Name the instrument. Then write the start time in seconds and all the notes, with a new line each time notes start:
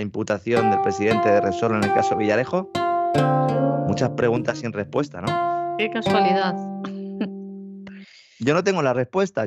guzheng
0.56 G4
1.11 F4
1.82 G4
2.75 F4
3.14 D3 C4
3.48 A#3
3.56 C#4
3.79 D4
5.27 F4
6.06 G3 G4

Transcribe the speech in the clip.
imputación del presidente de Repsol en el caso Villarejo? Muchas preguntas sin respuesta, ¿no? Qué casualidad. Yo no tengo la respuesta.